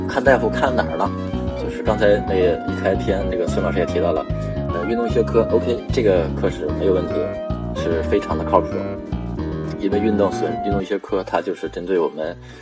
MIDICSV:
0, 0, Header, 1, 5, 480
1, 0, Start_track
1, 0, Tempo, 536673
1, 227, Time_signature, 6, 3, 24, 8
1, 9660, End_track
2, 0, Start_track
2, 0, Title_t, "Analog synth lead"
2, 0, Program_c, 0, 81
2, 248, Note_on_c, 0, 75, 96
2, 727, Note_on_c, 0, 73, 104
2, 740, Note_off_c, 0, 75, 0
2, 1433, Note_on_c, 0, 70, 86
2, 1446, Note_off_c, 0, 73, 0
2, 1670, Note_off_c, 0, 70, 0
2, 1677, Note_on_c, 0, 78, 110
2, 2119, Note_off_c, 0, 78, 0
2, 2152, Note_on_c, 0, 77, 111
2, 2864, Note_on_c, 0, 73, 87
2, 2877, Note_off_c, 0, 77, 0
2, 3097, Note_off_c, 0, 73, 0
2, 3102, Note_on_c, 0, 77, 108
2, 3460, Note_off_c, 0, 77, 0
2, 3460, Note_on_c, 0, 75, 108
2, 3580, Note_off_c, 0, 75, 0
2, 3580, Note_on_c, 0, 75, 100
2, 4184, Note_off_c, 0, 75, 0
2, 4193, Note_on_c, 0, 73, 83
2, 4302, Note_off_c, 0, 73, 0
2, 4318, Note_on_c, 0, 77, 91
2, 4536, Note_off_c, 0, 77, 0
2, 4547, Note_on_c, 0, 75, 89
2, 5471, Note_off_c, 0, 75, 0
2, 5972, Note_on_c, 0, 75, 108
2, 6903, Note_off_c, 0, 75, 0
2, 6937, Note_on_c, 0, 74, 111
2, 8585, Note_off_c, 0, 74, 0
2, 8881, Note_on_c, 0, 78, 109
2, 9342, Note_on_c, 0, 77, 109
2, 9356, Note_off_c, 0, 78, 0
2, 9660, Note_off_c, 0, 77, 0
2, 9660, End_track
3, 0, Start_track
3, 0, Title_t, "Grand piano"
3, 0, Program_c, 1, 0
3, 0, Note_on_c, 1, 54, 73
3, 0, Note_on_c, 1, 56, 64
3, 0, Note_on_c, 1, 58, 61
3, 0, Note_on_c, 1, 61, 62
3, 0, Note_on_c, 1, 63, 74
3, 210, Note_off_c, 1, 54, 0
3, 212, Note_off_c, 1, 58, 0
3, 212, Note_off_c, 1, 61, 0
3, 214, Note_off_c, 1, 63, 0
3, 223, Note_on_c, 1, 54, 64
3, 225, Note_on_c, 1, 61, 60
3, 226, Note_on_c, 1, 58, 65
3, 228, Note_on_c, 1, 59, 60
3, 228, Note_on_c, 1, 63, 75
3, 230, Note_off_c, 1, 56, 0
3, 428, Note_off_c, 1, 54, 0
3, 429, Note_off_c, 1, 58, 0
3, 429, Note_off_c, 1, 61, 0
3, 430, Note_off_c, 1, 59, 0
3, 430, Note_off_c, 1, 63, 0
3, 465, Note_on_c, 1, 54, 58
3, 465, Note_on_c, 1, 66, 59
3, 466, Note_on_c, 1, 58, 57
3, 468, Note_on_c, 1, 59, 55
3, 469, Note_on_c, 1, 61, 57
3, 669, Note_off_c, 1, 54, 0
3, 669, Note_off_c, 1, 58, 0
3, 669, Note_off_c, 1, 66, 0
3, 670, Note_off_c, 1, 59, 0
3, 671, Note_off_c, 1, 61, 0
3, 710, Note_on_c, 1, 58, 48
3, 711, Note_on_c, 1, 54, 56
3, 713, Note_on_c, 1, 61, 52
3, 714, Note_on_c, 1, 63, 59
3, 715, Note_on_c, 1, 59, 52
3, 1114, Note_off_c, 1, 54, 0
3, 1114, Note_off_c, 1, 58, 0
3, 1115, Note_off_c, 1, 61, 0
3, 1116, Note_off_c, 1, 59, 0
3, 1116, Note_off_c, 1, 63, 0
3, 1185, Note_on_c, 1, 59, 57
3, 1185, Note_on_c, 1, 61, 56
3, 1186, Note_on_c, 1, 54, 53
3, 1187, Note_on_c, 1, 58, 52
3, 1190, Note_on_c, 1, 66, 71
3, 1389, Note_off_c, 1, 54, 0
3, 1389, Note_off_c, 1, 58, 0
3, 1389, Note_off_c, 1, 59, 0
3, 1389, Note_off_c, 1, 61, 0
3, 1391, Note_off_c, 1, 66, 0
3, 1436, Note_on_c, 1, 58, 54
3, 1439, Note_on_c, 1, 54, 60
3, 1439, Note_on_c, 1, 61, 54
3, 1439, Note_on_c, 1, 63, 71
3, 1440, Note_on_c, 1, 59, 55
3, 1836, Note_off_c, 1, 58, 0
3, 1838, Note_off_c, 1, 54, 0
3, 1838, Note_off_c, 1, 59, 0
3, 1838, Note_off_c, 1, 61, 0
3, 1838, Note_off_c, 1, 63, 0
3, 1911, Note_on_c, 1, 59, 53
3, 1912, Note_on_c, 1, 54, 63
3, 1912, Note_on_c, 1, 58, 62
3, 1913, Note_on_c, 1, 61, 61
3, 1914, Note_on_c, 1, 65, 66
3, 2112, Note_off_c, 1, 54, 0
3, 2112, Note_off_c, 1, 58, 0
3, 2112, Note_off_c, 1, 59, 0
3, 2113, Note_off_c, 1, 61, 0
3, 2113, Note_off_c, 1, 65, 0
3, 2150, Note_on_c, 1, 61, 49
3, 2151, Note_on_c, 1, 54, 52
3, 2151, Note_on_c, 1, 59, 51
3, 2151, Note_on_c, 1, 63, 59
3, 2153, Note_on_c, 1, 58, 51
3, 2554, Note_off_c, 1, 54, 0
3, 2554, Note_off_c, 1, 59, 0
3, 2554, Note_off_c, 1, 61, 0
3, 2554, Note_off_c, 1, 63, 0
3, 2555, Note_off_c, 1, 58, 0
3, 2623, Note_on_c, 1, 54, 59
3, 2624, Note_on_c, 1, 58, 49
3, 2626, Note_on_c, 1, 65, 62
3, 2627, Note_on_c, 1, 61, 58
3, 2628, Note_on_c, 1, 59, 53
3, 2828, Note_off_c, 1, 54, 0
3, 2828, Note_off_c, 1, 58, 0
3, 2829, Note_off_c, 1, 65, 0
3, 2830, Note_off_c, 1, 59, 0
3, 2830, Note_off_c, 1, 61, 0
3, 2860, Note_on_c, 1, 58, 54
3, 2862, Note_on_c, 1, 54, 67
3, 2863, Note_on_c, 1, 59, 55
3, 2865, Note_on_c, 1, 61, 56
3, 2866, Note_on_c, 1, 66, 60
3, 3088, Note_off_c, 1, 61, 0
3, 3099, Note_on_c, 1, 53, 69
3, 3101, Note_on_c, 1, 60, 62
3, 3102, Note_on_c, 1, 61, 71
3, 3104, Note_off_c, 1, 58, 0
3, 3104, Note_on_c, 1, 56, 66
3, 3104, Note_on_c, 1, 63, 80
3, 3105, Note_off_c, 1, 54, 0
3, 3105, Note_off_c, 1, 59, 0
3, 3107, Note_off_c, 1, 66, 0
3, 3306, Note_off_c, 1, 53, 0
3, 3307, Note_off_c, 1, 60, 0
3, 3307, Note_off_c, 1, 61, 0
3, 3308, Note_off_c, 1, 56, 0
3, 3308, Note_off_c, 1, 63, 0
3, 3343, Note_on_c, 1, 53, 56
3, 3344, Note_on_c, 1, 56, 58
3, 3346, Note_on_c, 1, 61, 56
3, 3347, Note_on_c, 1, 63, 75
3, 3348, Note_on_c, 1, 60, 55
3, 3548, Note_off_c, 1, 53, 0
3, 3548, Note_off_c, 1, 56, 0
3, 3549, Note_off_c, 1, 61, 0
3, 3550, Note_off_c, 1, 60, 0
3, 3550, Note_off_c, 1, 63, 0
3, 3585, Note_on_c, 1, 60, 45
3, 3586, Note_on_c, 1, 56, 49
3, 3586, Note_on_c, 1, 63, 55
3, 3587, Note_on_c, 1, 53, 61
3, 3590, Note_on_c, 1, 61, 53
3, 3991, Note_off_c, 1, 60, 0
3, 3992, Note_off_c, 1, 53, 0
3, 3992, Note_off_c, 1, 56, 0
3, 3992, Note_off_c, 1, 63, 0
3, 3993, Note_off_c, 1, 61, 0
3, 4069, Note_on_c, 1, 53, 65
3, 4069, Note_on_c, 1, 56, 55
3, 4069, Note_on_c, 1, 60, 57
3, 4071, Note_on_c, 1, 61, 54
3, 4073, Note_on_c, 1, 65, 72
3, 4271, Note_off_c, 1, 53, 0
3, 4271, Note_off_c, 1, 56, 0
3, 4271, Note_off_c, 1, 60, 0
3, 4272, Note_off_c, 1, 61, 0
3, 4272, Note_off_c, 1, 65, 0
3, 4313, Note_on_c, 1, 53, 58
3, 4313, Note_on_c, 1, 61, 59
3, 4314, Note_on_c, 1, 56, 57
3, 4316, Note_on_c, 1, 60, 51
3, 4317, Note_on_c, 1, 65, 61
3, 4715, Note_off_c, 1, 53, 0
3, 4715, Note_off_c, 1, 56, 0
3, 4715, Note_off_c, 1, 61, 0
3, 4716, Note_off_c, 1, 60, 0
3, 4717, Note_off_c, 1, 65, 0
3, 4783, Note_on_c, 1, 53, 57
3, 4783, Note_on_c, 1, 56, 59
3, 4783, Note_on_c, 1, 61, 53
3, 4784, Note_on_c, 1, 60, 51
3, 4786, Note_on_c, 1, 63, 66
3, 4987, Note_off_c, 1, 56, 0
3, 4988, Note_off_c, 1, 53, 0
3, 4988, Note_off_c, 1, 60, 0
3, 4988, Note_off_c, 1, 61, 0
3, 4989, Note_off_c, 1, 63, 0
3, 5025, Note_on_c, 1, 60, 52
3, 5028, Note_on_c, 1, 53, 59
3, 5028, Note_on_c, 1, 61, 51
3, 5029, Note_on_c, 1, 56, 51
3, 5030, Note_on_c, 1, 65, 53
3, 5430, Note_off_c, 1, 60, 0
3, 5432, Note_off_c, 1, 53, 0
3, 5432, Note_off_c, 1, 61, 0
3, 5433, Note_off_c, 1, 56, 0
3, 5433, Note_off_c, 1, 65, 0
3, 5496, Note_on_c, 1, 53, 62
3, 5497, Note_on_c, 1, 60, 63
3, 5497, Note_on_c, 1, 61, 62
3, 5499, Note_on_c, 1, 56, 62
3, 5502, Note_on_c, 1, 63, 76
3, 5704, Note_off_c, 1, 53, 0
3, 5704, Note_off_c, 1, 60, 0
3, 5704, Note_off_c, 1, 61, 0
3, 5705, Note_off_c, 1, 56, 0
3, 5707, Note_off_c, 1, 63, 0
3, 5741, Note_on_c, 1, 56, 60
3, 5742, Note_on_c, 1, 53, 77
3, 5744, Note_on_c, 1, 60, 66
3, 5746, Note_on_c, 1, 61, 70
3, 5746, Note_on_c, 1, 63, 71
3, 5970, Note_off_c, 1, 53, 0
3, 5973, Note_off_c, 1, 63, 0
3, 5983, Note_on_c, 1, 55, 56
3, 5984, Note_off_c, 1, 56, 0
3, 5984, Note_on_c, 1, 53, 65
3, 5985, Note_off_c, 1, 60, 0
3, 5985, Note_on_c, 1, 58, 61
3, 5985, Note_on_c, 1, 62, 57
3, 5986, Note_off_c, 1, 61, 0
3, 5986, Note_on_c, 1, 63, 72
3, 6187, Note_off_c, 1, 55, 0
3, 6188, Note_off_c, 1, 53, 0
3, 6188, Note_off_c, 1, 58, 0
3, 6188, Note_off_c, 1, 62, 0
3, 6189, Note_off_c, 1, 63, 0
3, 6217, Note_on_c, 1, 53, 54
3, 6218, Note_on_c, 1, 55, 54
3, 6218, Note_on_c, 1, 58, 59
3, 6222, Note_on_c, 1, 62, 57
3, 6223, Note_on_c, 1, 63, 70
3, 6424, Note_off_c, 1, 53, 0
3, 6424, Note_off_c, 1, 58, 0
3, 6425, Note_off_c, 1, 55, 0
3, 6427, Note_off_c, 1, 62, 0
3, 6427, Note_off_c, 1, 63, 0
3, 6457, Note_on_c, 1, 53, 55
3, 6459, Note_on_c, 1, 55, 47
3, 6459, Note_on_c, 1, 65, 53
3, 6462, Note_on_c, 1, 58, 44
3, 6464, Note_on_c, 1, 63, 68
3, 6866, Note_off_c, 1, 53, 0
3, 6867, Note_off_c, 1, 55, 0
3, 6867, Note_off_c, 1, 65, 0
3, 6869, Note_off_c, 1, 58, 0
3, 6870, Note_off_c, 1, 63, 0
3, 6943, Note_on_c, 1, 58, 55
3, 6943, Note_on_c, 1, 63, 59
3, 6945, Note_on_c, 1, 53, 60
3, 6946, Note_on_c, 1, 55, 60
3, 6946, Note_on_c, 1, 62, 51
3, 7147, Note_off_c, 1, 58, 0
3, 7147, Note_off_c, 1, 63, 0
3, 7148, Note_off_c, 1, 53, 0
3, 7148, Note_off_c, 1, 55, 0
3, 7148, Note_off_c, 1, 62, 0
3, 7186, Note_on_c, 1, 58, 60
3, 7188, Note_on_c, 1, 53, 54
3, 7189, Note_on_c, 1, 55, 60
3, 7189, Note_on_c, 1, 62, 58
3, 7192, Note_on_c, 1, 63, 74
3, 7591, Note_off_c, 1, 53, 0
3, 7591, Note_off_c, 1, 58, 0
3, 7592, Note_off_c, 1, 55, 0
3, 7592, Note_off_c, 1, 62, 0
3, 7593, Note_off_c, 1, 63, 0
3, 7661, Note_on_c, 1, 62, 66
3, 7662, Note_on_c, 1, 53, 75
3, 7664, Note_on_c, 1, 58, 66
3, 7665, Note_on_c, 1, 55, 71
3, 7667, Note_on_c, 1, 63, 75
3, 7866, Note_off_c, 1, 53, 0
3, 7866, Note_off_c, 1, 62, 0
3, 7867, Note_off_c, 1, 58, 0
3, 7868, Note_off_c, 1, 55, 0
3, 7869, Note_off_c, 1, 63, 0
3, 7906, Note_on_c, 1, 58, 63
3, 7906, Note_on_c, 1, 63, 77
3, 7907, Note_on_c, 1, 53, 67
3, 7908, Note_on_c, 1, 62, 62
3, 7909, Note_on_c, 1, 55, 63
3, 8310, Note_off_c, 1, 58, 0
3, 8310, Note_off_c, 1, 63, 0
3, 8311, Note_off_c, 1, 53, 0
3, 8311, Note_off_c, 1, 62, 0
3, 8312, Note_off_c, 1, 55, 0
3, 8381, Note_on_c, 1, 53, 74
3, 8383, Note_on_c, 1, 55, 70
3, 8384, Note_on_c, 1, 58, 60
3, 8385, Note_on_c, 1, 62, 66
3, 8387, Note_on_c, 1, 63, 89
3, 8585, Note_off_c, 1, 53, 0
3, 8587, Note_off_c, 1, 55, 0
3, 8587, Note_off_c, 1, 58, 0
3, 8587, Note_off_c, 1, 62, 0
3, 8588, Note_off_c, 1, 63, 0
3, 8622, Note_on_c, 1, 62, 70
3, 8623, Note_on_c, 1, 53, 79
3, 8624, Note_on_c, 1, 58, 61
3, 8624, Note_on_c, 1, 63, 86
3, 8627, Note_on_c, 1, 55, 69
3, 8848, Note_off_c, 1, 58, 0
3, 8850, Note_off_c, 1, 53, 0
3, 8862, Note_on_c, 1, 58, 74
3, 8863, Note_off_c, 1, 62, 0
3, 8864, Note_off_c, 1, 63, 0
3, 8864, Note_on_c, 1, 53, 66
3, 8864, Note_on_c, 1, 61, 74
3, 8866, Note_off_c, 1, 55, 0
3, 8866, Note_on_c, 1, 56, 63
3, 8867, Note_on_c, 1, 66, 75
3, 9066, Note_off_c, 1, 58, 0
3, 9067, Note_off_c, 1, 53, 0
3, 9067, Note_off_c, 1, 61, 0
3, 9068, Note_off_c, 1, 56, 0
3, 9068, Note_off_c, 1, 66, 0
3, 9096, Note_on_c, 1, 58, 61
3, 9097, Note_on_c, 1, 66, 74
3, 9098, Note_on_c, 1, 53, 68
3, 9098, Note_on_c, 1, 61, 58
3, 9101, Note_on_c, 1, 56, 59
3, 9303, Note_off_c, 1, 58, 0
3, 9303, Note_off_c, 1, 66, 0
3, 9304, Note_off_c, 1, 53, 0
3, 9304, Note_off_c, 1, 61, 0
3, 9305, Note_off_c, 1, 56, 0
3, 9344, Note_on_c, 1, 61, 55
3, 9345, Note_on_c, 1, 56, 59
3, 9345, Note_on_c, 1, 58, 58
3, 9345, Note_on_c, 1, 65, 52
3, 9347, Note_on_c, 1, 66, 63
3, 9660, Note_off_c, 1, 56, 0
3, 9660, Note_off_c, 1, 58, 0
3, 9660, Note_off_c, 1, 61, 0
3, 9660, Note_off_c, 1, 65, 0
3, 9660, Note_off_c, 1, 66, 0
3, 9660, End_track
4, 0, Start_track
4, 0, Title_t, "Slap bass"
4, 0, Program_c, 2, 36
4, 235, Note_on_c, 2, 35, 85
4, 529, Note_off_c, 2, 35, 0
4, 593, Note_on_c, 2, 39, 69
4, 789, Note_off_c, 2, 39, 0
4, 945, Note_on_c, 2, 42, 91
4, 1144, Note_off_c, 2, 42, 0
4, 1189, Note_on_c, 2, 35, 81
4, 1287, Note_off_c, 2, 35, 0
4, 1313, Note_on_c, 2, 35, 86
4, 1509, Note_off_c, 2, 35, 0
4, 1669, Note_on_c, 2, 35, 85
4, 1965, Note_off_c, 2, 35, 0
4, 2030, Note_on_c, 2, 39, 71
4, 2227, Note_off_c, 2, 39, 0
4, 2395, Note_on_c, 2, 42, 87
4, 2590, Note_off_c, 2, 42, 0
4, 2632, Note_on_c, 2, 35, 80
4, 2729, Note_off_c, 2, 35, 0
4, 2755, Note_on_c, 2, 35, 82
4, 2950, Note_off_c, 2, 35, 0
4, 3110, Note_on_c, 2, 37, 86
4, 3406, Note_off_c, 2, 37, 0
4, 3476, Note_on_c, 2, 41, 72
4, 3670, Note_off_c, 2, 41, 0
4, 3841, Note_on_c, 2, 32, 92
4, 4034, Note_off_c, 2, 32, 0
4, 4081, Note_on_c, 2, 37, 88
4, 4175, Note_off_c, 2, 37, 0
4, 4193, Note_on_c, 2, 37, 80
4, 4389, Note_off_c, 2, 37, 0
4, 4556, Note_on_c, 2, 37, 82
4, 4850, Note_off_c, 2, 37, 0
4, 4911, Note_on_c, 2, 41, 69
4, 5107, Note_off_c, 2, 41, 0
4, 5270, Note_on_c, 2, 32, 93
4, 5467, Note_off_c, 2, 32, 0
4, 5506, Note_on_c, 2, 37, 69
4, 5605, Note_off_c, 2, 37, 0
4, 5622, Note_on_c, 2, 37, 80
4, 5822, Note_off_c, 2, 37, 0
4, 5981, Note_on_c, 2, 39, 74
4, 6280, Note_off_c, 2, 39, 0
4, 6352, Note_on_c, 2, 43, 74
4, 6548, Note_off_c, 2, 43, 0
4, 6706, Note_on_c, 2, 34, 89
4, 6904, Note_off_c, 2, 34, 0
4, 6954, Note_on_c, 2, 39, 81
4, 7050, Note_off_c, 2, 39, 0
4, 7074, Note_on_c, 2, 39, 83
4, 7269, Note_off_c, 2, 39, 0
4, 7431, Note_on_c, 2, 39, 81
4, 7726, Note_off_c, 2, 39, 0
4, 7793, Note_on_c, 2, 43, 70
4, 7988, Note_off_c, 2, 43, 0
4, 8156, Note_on_c, 2, 34, 88
4, 8350, Note_off_c, 2, 34, 0
4, 8395, Note_on_c, 2, 39, 91
4, 8490, Note_off_c, 2, 39, 0
4, 8512, Note_on_c, 2, 39, 85
4, 8707, Note_off_c, 2, 39, 0
4, 8872, Note_on_c, 2, 42, 88
4, 9166, Note_off_c, 2, 42, 0
4, 9230, Note_on_c, 2, 46, 71
4, 9426, Note_off_c, 2, 46, 0
4, 9581, Note_on_c, 2, 37, 81
4, 9660, Note_off_c, 2, 37, 0
4, 9660, End_track
5, 0, Start_track
5, 0, Title_t, "Muted slap bass strokes"
5, 116, Note_on_c, 9, 29, 34
5, 206, Note_off_c, 9, 29, 0
5, 828, Note_on_c, 9, 29, 33
5, 918, Note_off_c, 9, 29, 0
5, 2275, Note_on_c, 9, 29, 31
5, 2364, Note_off_c, 9, 29, 0
5, 3000, Note_on_c, 9, 29, 34
5, 3089, Note_off_c, 9, 29, 0
5, 3721, Note_on_c, 9, 29, 32
5, 3811, Note_off_c, 9, 29, 0
5, 4439, Note_on_c, 9, 29, 31
5, 4528, Note_off_c, 9, 29, 0
5, 5153, Note_on_c, 9, 29, 36
5, 5242, Note_off_c, 9, 29, 0
5, 5868, Note_on_c, 9, 29, 32
5, 5958, Note_off_c, 9, 29, 0
5, 6584, Note_on_c, 9, 29, 34
5, 6674, Note_off_c, 9, 29, 0
5, 7318, Note_on_c, 9, 29, 35
5, 7408, Note_off_c, 9, 29, 0
5, 8033, Note_on_c, 9, 29, 32
5, 8122, Note_off_c, 9, 29, 0
5, 8759, Note_on_c, 9, 29, 34
5, 8849, Note_off_c, 9, 29, 0
5, 9464, Note_on_c, 9, 29, 34
5, 9553, Note_off_c, 9, 29, 0
5, 9660, End_track
0, 0, End_of_file